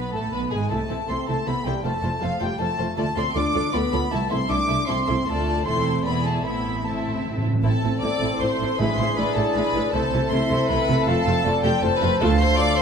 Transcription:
Already playing: double bass section B1, cello section B2, french horn section B3, viola section B3, violin section B4 B5, flute B5
0.13 double bass section A1, cello section A2, french horn section A3, viola section A3, violin section A4 A5, flute A5
0.32 double bass section B1, cello section B2, french horn section B3, viola section B3, violin section B4 B5, flute B5
0.51 double bass section G#1, cello section G#2, french horn section G#3, viola section G#3, violin section G#4 G#5, flute G#5
0.70 double bass section C2, cello section C3, french horn section A3, viola section A3 E4, violin section A4 C5 A5, flute A5
0.90 double bass section C2, cello section C3, viola section A3 E4, violin section A4 C5
1.08 double bass section C2, cello section C3, viola section A3 E4, french horn section C4, violin section A4 C5 C6, flute C6
1.28 double bass section C2, cello section C3, viola section A3 E4, french horn section A3, violin section A4 C5 A5, flute A5
1.46 double bass section C2, cello section C3, viola section A3 E4, french horn section B3, violin section A4 C5 B5, flute B5
1.64 double bass section C2, cello section C3, french horn section G3, viola section A3 E4, violin section A4 C5 G5, flute G5
1.84 double bass section F1, cello section F2, viola section A3 F4, french horn section A3, violin section A4 C5 A5, flute A5
2.02 double bass section F1, cello section F2, viola section A3 F4, violin section A4 C5
2.21 double bass section F1, cello section F2, french horn section F3, viola section A3 F4, violin section A4 C5 F5, flute F5
2.40 double bass section F1, cello section F2, french horn section G3, viola section A3 F4, violin section A4 C5 G5, flute G5
2.59 double bass section F1, cello section F2, viola section A3 F4, french horn section A3, violin section A4 C5 A5, flute A5
2.78 double bass section F1, cello section F2, viola section A3 F4, violin section A4 C5
2.97 double bass section D2, cello section D2, viola section A3 F4, french horn section A3, violin section A4 D5 A5, flute A5
3.16 cello section D2, double bass section D2, viola section A3 F4, french horn section C4, violin section A4 D5 C6, flute C6
3.35 cello section D2, double bass section D2, viola section A3 F4, french horn section D4, violin section A4 D5 D6, flute D6
3.54 cello section D2, double bass section D2, viola section A3 F4, violin section A4 D5
3.73 cello section D2, double bass section D2, viola section A3 F4, french horn section B3, violin section A4 D5 B5, flute B5
3.92 double bass section D2, cello section D2, viola section A3 F4, violin section A4 D5
4.11 double bass section C2, cello section C2, viola section A3 E4, french horn section A3, violin section A4 E5 A5, flute A5
4.30 double bass section C2, cello section C2, viola section A3 E4, french horn section C4, violin section A4 E5 C6, flute C6
4.49 double bass section C2, cello section C2, viola section A3 E4, french horn section D4, violin section A4 E5 D6, flute D6
4.68 double bass section C2, cello section C2, viola section A3 E4, violin section A4 E5
4.87 double bass section C2, cello section C2, viola section A3 E4, french horn section C4, violin section A4 E5 C6, flute C6
5.07 cello section C2, double bass section C2, viola section A3 E4, violin section A4 E5
5.26 double bass section D2, cello section D2, french horn section A3, viola section A3 F4, violin section A4 D5 A5, flute A5
5.65 double bass section E1, cello section E2, viola section A3 E4, french horn section C4, violin section A4 C5 C6, flute C6
6.04 double bass section E1, cello section E2, viola section B3 E4, french horn section B3, violin section G#4 D5 B5, flute B5
6.24 french horn section A3, violin section A5, flute A5
6.44 double bass section A1, cello section A2, timpani A2, french horn section B3, viola section C4 E4, violin section A4 E5 B5, flute B5
6.53 timpani A2
6.69 timpani A2
6.76 timpani A2
6.84 timpani A2, french horn section A3, viola section C4 E4, violin section A4 E5 A5, flute A5
6.92 timpani A2
7.00 timpani A2
7.08 timpani A2
7.15 timpani A2
7.23 timpani A2
7.30 timpani A2
7.38 timpani A2
7.46 timpani A2
7.53 timpani A2
7.63 double bass section A1, cello section A2, viola section C4 E4, french horn section C4 E4, violin section A4 A5, trumpet A4
7.83 double bass section A1, cello section A2, viola section C4 E4
8.02 double bass section A1, cello section A2, viola section C4 E4, flute A4, violin section D5 D6
8.22 double bass section A1, cello section A2, viola section C4 E4
8.40 double bass section A1, cello section A2, viola section C4 E4, flute C5, violin section C5 C6
8.60 double bass section A1, cello section A2, viola section C4 E4
8.79 double bass section A1, cello section A2, timpani A2, viola section G#3 E4, french horn section D4, trumpet G#4, violin section B4 B5, flute E5
8.98 double bass section A1, cello section A2, viola section G#3 E4, violin section C5 C6
9.17 double bass section A1, cello section A2, viola section G#3 E4, violin section B4 B5, flute D5
9.36 double bass section A1, cello section A2, viola section G#3 E4, violin section A4 A5
9.55 double bass section A1, cello section A2, viola section G#3 E4, violin section B4 B5
9.74 double bass section A1, cello section A2, viola section G#3 E4
9.93 double bass section C2, cello section C3, viola section A3 E4, french horn section C4 E4, violin section A4 A5, trumpet A4, flute C5
10.12 double bass section C2, cello section C3, viola section A3 E4
10.30 double bass section C2, cello section C3, viola section A3 E4, violin section C5 C6, flute E5
10.50 double bass section C2, cello section C3, viola section A3 E4
10.69 double bass section C2, cello section C3, viola section A3 E4, violin section B4 B5
10.88 double bass section C2, cello section C3, viola section A3 E4
11.06 double bass section F1, cello section F2, viola section A3 F4, french horn section F4, violin section A4 A5, flute F5
11.26 double bass section F1, cello section F2, viola section A3 F4
11.45 double bass section F1, cello section F2, viola section A3 F4, flute D5
11.63 double bass section F1, cello section F2, viola section A3 F4, violin section G4 G5
11.82 double bass section F1, cello section F2, viola section A3 F4, violin section A4 A5, flute C5
12.01 double bass section F1, cello section F2, viola section A3 F4, violin section B4 B5
12.20 double bass section D2, cello section D2, viola section A3 F4, french horn section A3 F4, violin section A4 A5, trumpet A4, flute F5
12.39 violin section C5 C6
12.58 violin section D5 D6, flute F5
12.77 violin section C5 C6

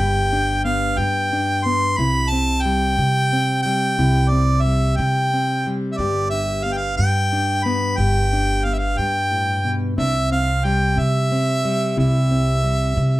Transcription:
Already playing: harmonica G5
0.00 upright bass G1, steel-string acoustic guitar G2 G4
0.33 steel-string acoustic guitar D4
0.64 steel-string acoustic guitar B3, harmonica F5
0.98 upright bass G2, harmonica G5, muted steel-string acoustic guitar stroke
1.33 steel-string acoustic guitar D4
1.65 steel-string acoustic guitar B3, harmonica C6
1.97 upright bass C2, steel-string acoustic guitar C3 E4, harmonica B5
2.30 steel-string acoustic guitar C4, harmonica A5
2.62 steel-string acoustic guitar G3, harmonica G5
2.98 upright bass C3, muted steel-string acoustic guitar stroke
3.33 steel-string acoustic guitar C4
3.62 steel-string acoustic guitar G3, harmonica G5
3.98 upright bass C2, steel-string acoustic guitar C3 E4
4.29 steel-string acoustic guitar C4, harmonica D5
4.62 harmonica E5
4.66 steel-string acoustic guitar G3
4.96 upright bass C3, harmonica G5, muted steel-string acoustic guitar stroke
5.34 steel-string acoustic guitar C4
5.67 steel-string acoustic guitar G3
5.92 harmonica E5
5.98 upright bass G1, steel-string acoustic guitar G2 G4, harmonica D5
6.30 steel-string acoustic guitar D4, harmonica E5
6.64 steel-string acoustic guitar B3, harmonica F5
6.73 harmonica G5
6.77 harmonica F5
6.97 upright bass G2, harmonica G5, muted steel-string acoustic guitar stroke
7.33 steel-string acoustic guitar D4
7.64 steel-string acoustic guitar B3, harmonica B5
7.97 upright bass G1, steel-string acoustic guitar G2 G4, harmonica G5
8.33 steel-string acoustic guitar D4
8.64 steel-string acoustic guitar B3, harmonica F5
8.74 harmonica E5
8.78 harmonica F5
8.98 upright bass G2, steel-string acoustic guitar G2, harmonica G5
9.31 steel-string acoustic guitar A2
9.65 steel-string acoustic guitar B2
9.98 upright bass C2, steel-string acoustic guitar C3 D4, harmonica E5
10.32 steel-string acoustic guitar C4, harmonica F5
10.64 steel-string acoustic guitar G3, harmonica G5
10.97 upright bass C3, harmonica E5, muted steel-string acoustic guitar stroke
11.32 steel-string acoustic guitar C4
11.65 steel-string acoustic guitar G3
11.97 upright bass C2, steel-string acoustic guitar C3 E4, harmonica E5
12.31 steel-string acoustic guitar C4
12.64 steel-string acoustic guitar G3
12.97 upright bass C3, muted steel-string acoustic guitar stroke

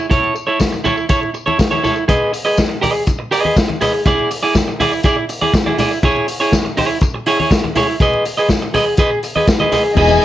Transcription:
0.10 clean electric guitar E4 A4 C#5, kick, closed hi-hat, tambourine, muted conga, low conga
0.24 muted conga
0.35 muted clean electric guitar stroke, tambourine
0.47 clean electric guitar E4 A4 C#5
0.60 muted clean electric guitar stroke, kick, snare, closed hi-hat, tambourine, muted conga, high conga
0.72 muted clean electric guitar stroke, tambourine, muted conga
0.84 clean electric guitar E4 A4 C#5, tambourine, high conga, low conga
0.97 muted clean electric guitar stroke, tambourine
1.09 clean electric guitar E4 A4 C#5, kick, closed hi-hat, tambourine, muted conga
1.22 muted clean electric guitar stroke, muted conga
1.34 muted clean electric guitar stroke, tambourine
1.46 clean electric guitar E4 A4 C#5, high conga
1.58 muted clean electric guitar stroke, kick, snare, closed hi-hat, tambourine, muted conga
1.71 clean electric guitar E4 A4 C#5, high conga
1.84 clean electric guitar E4 A4 C#5, snare, tambourine, low conga
1.96 muted clean electric guitar stroke, tambourine
2.08 clean electric guitar G#4 B4 D#5, kick, closed hi-hat, tambourine, muted conga, low conga
2.33 muted clean electric guitar stroke, open hi-hat, tambourine
2.45 clean electric guitar G#4 B4 D#5, tambourine
2.57 kick, snare, closed hi-hat, tambourine, high conga
2.69 muted clean electric guitar stroke, muted conga
2.81 clean electric guitar G#4 B4 D#5, open hi-hat, tambourine, high conga, low conga
2.94 muted clean electric guitar stroke, tambourine
3.07 muted clean electric guitar stroke, kick, closed hi-hat, tambourine, muted conga
3.19 muted clean electric guitar stroke
3.31 clean electric guitar G#4 B4 D#5, open hi-hat, tambourine
3.44 clean electric guitar G#4 B4 D#5, high conga
3.56 muted clean electric guitar stroke, kick, snare, closed hi-hat, tambourine, muted conga
3.68 muted clean electric guitar stroke, muted conga, high conga
3.81 clean electric guitar G#4 B4 D#5, snare, open hi-hat, tambourine, low conga
3.93 muted clean electric guitar stroke
4.06 clean electric guitar E4 G#4 D5, kick, closed hi-hat, tambourine, muted conga, low conga
4.19 muted conga
4.31 muted clean electric guitar stroke, open hi-hat, tambourine
4.42 clean electric guitar E4 G#4 D5, tambourine
4.55 muted clean electric guitar stroke, kick, snare, closed hi-hat, tambourine, high conga
4.68 muted clean electric guitar stroke, tambourine
4.80 clean electric guitar E4 G#4 D5, open hi-hat, tambourine, high conga, low conga
4.92 muted clean electric guitar stroke, tambourine
5.03 clean electric guitar E4 G#4 D5, kick, closed hi-hat, tambourine
5.17 muted clean electric guitar stroke
5.29 muted clean electric guitar stroke, open hi-hat, tambourine
5.41 clean electric guitar E4 G#4 D5, high conga
5.54 muted clean electric guitar stroke, kick, snare, closed hi-hat, tambourine
5.66 clean electric guitar E4 G#4 D5, high conga
5.78 clean electric guitar E4 G#4 D5, snare, open hi-hat, tambourine, low conga
5.91 muted clean electric guitar stroke, tambourine
6.03 clean electric guitar E4 G#4 C#5, kick, closed hi-hat, tambourine, muted conga, low conga
6.16 muted conga
6.28 muted clean electric guitar stroke, open hi-hat, tambourine
6.40 clean electric guitar E4 G#4 C#5, tambourine
6.52 kick, snare, closed hi-hat, tambourine, high conga
6.65 muted clean electric guitar stroke, tambourine, muted conga
6.77 clean electric guitar E4 G#4 C#5, open hi-hat, tambourine, high conga, low conga
6.90 muted clean electric guitar stroke, tambourine
7.01 muted clean electric guitar stroke, kick, closed hi-hat, tambourine, muted conga
7.14 muted clean electric guitar stroke
7.26 clean electric guitar E4 G#4 C#5, open hi-hat, tambourine
7.40 clean electric guitar E4 G#4 C#5, high conga
7.51 muted clean electric guitar stroke, kick, snare, closed hi-hat, tambourine
7.64 muted clean electric guitar stroke, high conga
7.75 clean electric guitar E4 G#4 C#5, snare, open hi-hat, tambourine, low conga
7.88 muted clean electric guitar stroke
8.00 clean electric guitar G#4 B4 D#5, kick, closed hi-hat, tambourine, muted conga, low conga
8.13 muted conga
8.25 muted clean electric guitar stroke, open hi-hat, tambourine
8.37 clean electric guitar G#4 B4 D#5, tambourine
8.49 muted clean electric guitar stroke, kick, snare, closed hi-hat, tambourine, muted conga, high conga
8.62 muted clean electric guitar stroke, tambourine, muted conga
8.74 clean electric guitar G#4 B4 D#5, open hi-hat, tambourine, high conga, low conga
8.86 muted clean electric guitar stroke
8.97 clean electric guitar G#4 B4 D#5, kick, closed hi-hat, tambourine, muted conga
9.11 muted clean electric guitar stroke
9.23 muted clean electric guitar stroke, open hi-hat, tambourine
9.36 clean electric guitar G#4 B4 D#5, high conga
9.47 muted clean electric guitar stroke, kick, snare, closed hi-hat, tambourine, muted conga
9.60 clean electric guitar G#4 B4 D#5, muted conga, high conga
9.72 clean electric guitar G#4 B4 D#5, snare, open hi-hat, tambourine, low conga
9.84 muted clean electric guitar stroke
9.95 fingered electric bass E1, tine electric piano E3 G#3 B3 D#4 G#4, tonewheel organ E3 B3 G#4 D#5, string section E4 D#5 G#5, clean electric guitar G#4 B4 D#5, kick, crash, low conga
10.09 muted conga, high conga

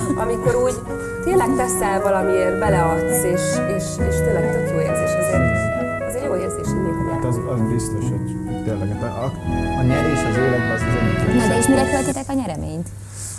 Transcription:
Already playing: cello section A#2, harp A#2 F#3 A#3 C#4 F#4 A#4, clarinet F#4
0.12 harp A#3
0.27 harp F#4
0.42 viola section C#4, harp A#4, violin section F#5 A#5
0.57 harp C#5
0.64 clarinet G#4
0.72 harp A#4
0.87 harp C#4, viola section C#4, clarinet A#4, violin section F#5 A#5
1.02 harp A#3
1.17 harp F#3
1.32 harp B2, cello section B2, clarinet F#4
1.47 harp A#3
1.62 harp F#4
1.76 viola section D#4, harp A#4, violin section F#5 A#5
1.92 harp D#5
1.99 clarinet G#4
2.06 harp A#4
2.21 harp D#4, viola section D#4, clarinet A#4, violin section F#5 A#5
2.36 harp A#3
2.51 harp F#3
2.66 cello section D#2, harp D#3, clarinet B4
2.81 harp B3
2.97 harp F#4
3.11 viola section B3, harp B4, violin section F#5 B5
3.26 harp F#5
3.33 clarinet C#5
3.41 harp B4
3.55 viola section B3, harp F#4, clarinet D#5, violin section F#5 B5
3.70 harp B3
3.85 harp F#3
3.99 cello section D#2, harp D#3, clarinet B4
4.15 harp B3
4.29 harp A4
4.44 viola section B3, harp B4, violin section F#5 A5
4.59 harp F#5
4.67 clarinet C#5
4.74 harp B4
4.88 viola section B3, harp F#4, clarinet D#5, violin section F#5 A5
5.04 harp B3
5.18 harp A3
5.33 cello section E2, harp E3, clarinet E5
5.48 harp B3
5.62 harp G#4
5.77 viola section B3, harp B4, violin section E5 G#5
5.92 harp E5
6.01 clarinet C#5
6.07 harp B4
6.22 viola section B3, harp E4, clarinet G#4, violin section E5 G#5
6.37 harp B3
6.51 harp G#3
6.66 cello section C#2, harp C#3, clarinet E4
6.81 harp C#4
6.96 harp G#4
7.11 viola section C#4, harp C#5, violin section E5 G#5
7.26 harp E5
7.35 clarinet F#4
7.41 harp C#5
7.56 cello section A2, harp A2, viola section C#4, clarinet E4, violin section F#5
7.73 harp F#3
7.88 harp C#4 F#4
8.03 cello section B2, harp B2, clarinet D#4
8.19 harp B3
8.35 harp F#4
8.49 viola section B3, harp B4, violin section F#5
8.66 harp F#5
8.73 violin section G#5
8.82 harp B4
8.96 viola section B3, harp F#4, violin section F#5 A5
9.13 harp B3
9.20 violin section B5
9.26 harp E3 F#3
9.30 harp G#3
9.35 harp B3
9.39 cello section E2, harp E4
9.44 double bass section E1, french horn section B3 E4, violin section G#5
9.89 viola section E3 B3, clarinet B3, oboe G#4, violin section E5 G#5
10.35 viola section E3 B3, clarinet A3, oboe F#4, violin section B4 F#5
10.62 harp E3
10.67 harp F#3
10.71 harp C#4
10.76 harp F#4
10.80 double bass section E1, cello section E2, clarinet A3, french horn section C#4 F#4, oboe E4, violin section C#5 E5
11.27 viola section F#3 A3, clarinet C#4, oboe A4, violin section C#5 A5
11.73 viola section F#3 A3, violin section E5
12.00 harp D#3
12.05 harp F#3

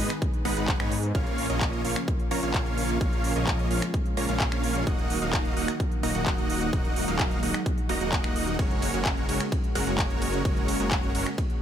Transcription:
Already playing: analog synth pad D#3 G#3 B3 G#4
0.00 supersaw synth G#3 B3 D#4 B4 D#5
0.10 finger snap, closed hi-hat
0.22 kick, closed hi-hat
0.34 closed hi-hat
0.45 detuned saw bass G#1, supersaw synth G#3 B3 D#4 B4 F#5, open hi-hat
0.57 detuned saw bass G#1, supersaw synth G#3 B3 D#4 B4 F#5, closed hi-hat
0.68 kick, clap, closed hi-hat
0.80 detuned saw bass G#2, supersaw synth G#3 B3 D#4 B4 C#5, finger snap, closed hi-hat
0.92 open hi-hat
1.03 closed hi-hat
1.15 detuned saw bass A#1, analog synth pad C#3 F3 A#3 F4, supersaw synth A#3 C#4 F4 C#5 F5, kick, closed hi-hat
1.26 closed hi-hat
1.38 open hi-hat
1.50 detuned saw bass A#1, supersaw synth A#3 C#4 F4 C#5 D#5, closed hi-hat
1.61 finger snap, kick, clap, closed hi-hat
1.73 closed hi-hat
1.85 detuned saw bass A#1, supersaw synth A#3 C#4 F4 C#5 F5, open hi-hat
1.96 finger snap
2.08 kick, closed hi-hat
2.19 closed hi-hat
2.31 detuned saw bass A#1, supersaw synth A#3 C#4 F4 C#5 A#5, open hi-hat
2.43 detuned saw bass A#1, supersaw synth A#3 C#4 F4 C#5 F5, closed hi-hat
2.54 kick, clap, closed hi-hat
2.66 closed hi-hat
2.78 open hi-hat
2.89 closed hi-hat
3.01 detuned saw bass A#1, analog synth pad G#3, supersaw synth A#3 C#4 F4 C#5 F5, kick, closed hi-hat
3.13 closed hi-hat
3.24 open hi-hat
3.36 detuned saw bass A#1, supersaw synth A#3 C#4 F4 C#5 D#5, closed hi-hat
3.47 kick, clap, closed hi-hat
3.59 closed hi-hat
3.71 detuned saw bass A#1, supersaw synth A#3 C#4 F4 C#5 F5, open hi-hat
3.82 finger snap, closed hi-hat
3.94 kick, closed hi-hat
4.06 closed hi-hat
4.17 detuned saw bass A#1, supersaw synth A#3 C#4 F4 C#5 A#5, open hi-hat
4.29 detuned saw bass A#1, supersaw synth A#3 C#4 F4 C#5 F5, closed hi-hat
4.40 kick, clap, closed hi-hat
4.52 finger snap, closed hi-hat
4.64 open hi-hat
4.75 closed hi-hat
4.87 detuned saw bass D#1, analog synth pad D#3 F#3 A#3 F#4, supersaw synth A#3 D#4 F#4 D#5 F#5, kick, closed hi-hat
4.99 closed hi-hat
5.10 open hi-hat
5.22 detuned saw bass D#1, supersaw synth A#3 D#4 F#4 D#5 F5, closed hi-hat
5.33 finger snap, kick, clap, closed hi-hat
5.45 closed hi-hat
5.57 detuned saw bass D#1, supersaw synth A#3 D#4 F#4 D#5 F#5, open hi-hat
5.68 finger snap, closed hi-hat
5.80 kick, closed hi-hat
5.92 closed hi-hat
6.03 detuned saw bass D#1, supersaw synth A#3 D#4 F#4 D#5 A#5, open hi-hat
6.15 detuned saw bass D#1, supersaw synth A#3 D#4 F#4 D#5 F#5, closed hi-hat
6.26 kick, clap, closed hi-hat
6.38 closed hi-hat
6.50 open hi-hat
6.61 closed hi-hat
6.73 detuned saw bass D#1, analog synth pad G#3, supersaw synth A#3 D#4 F#4 D#5 F#5, kick, closed hi-hat
6.85 closed hi-hat
6.96 open hi-hat
7.08 detuned saw bass D#1, supersaw synth A#3 D#4 F#4 D#5 F5, closed hi-hat
7.19 finger snap, kick, clap, closed hi-hat
7.31 closed hi-hat
7.43 detuned saw bass D#1, supersaw synth A#3 D#4 F#4 D#5 F#5, open hi-hat
7.54 finger snap, closed hi-hat
7.66 kick, closed hi-hat
7.78 closed hi-hat
7.89 detuned saw bass D#1, supersaw synth A#3 D#4 F#4 D#5 A#5, open hi-hat
8.01 detuned saw bass D#1, supersaw synth A#3 D#4 F#4 D#5 F#5, closed hi-hat
8.12 kick, clap, closed hi-hat
8.24 finger snap, closed hi-hat
8.36 open hi-hat
8.47 closed hi-hat
8.59 detuned saw bass F#1, analog synth pad C#3 A#3, supersaw synth G#3 C#4 F#4 A#4 C#5, kick, closed hi-hat, ride
8.71 closed hi-hat
8.82 open hi-hat, ride
8.94 detuned saw bass F#1, supersaw synth G#3 C#4 F#4 A#4 C#5, closed hi-hat
9.05 finger snap, kick, clap, closed hi-hat, ride
9.17 closed hi-hat
9.29 detuned saw bass F#1, supersaw synth G#3 C#4 F#4 A#4 C#5, open hi-hat, ride
9.40 finger snap, closed hi-hat
9.52 kick, closed hi-hat, ride
9.64 closed hi-hat
9.75 detuned saw bass F#1, supersaw synth G#3 C#4 F#4 A#4 F#5, open hi-hat, ride
9.87 detuned saw bass F#1, supersaw synth G#3 C#4 F#4 A#4 C#5, closed hi-hat
9.98 kick, clap, closed hi-hat, ride
10.10 closed hi-hat
10.22 open hi-hat, ride
10.33 closed hi-hat
10.45 detuned saw bass F#1, supersaw synth G#3 C#4 F#4 A#4 C#5, kick, closed hi-hat, ride
10.57 closed hi-hat
10.68 open hi-hat, ride
10.80 detuned saw bass F#1, supersaw synth G#3 C#4 F#4 A#4 C#5, closed hi-hat
10.91 kick, clap, closed hi-hat, ride
11.03 closed hi-hat
11.15 detuned saw bass F#1, supersaw synth G#3 C#4 F#4 A#4 C#5, open hi-hat, ride
11.26 finger snap, closed hi-hat
11.38 kick, closed hi-hat, ride
11.50 closed hi-hat

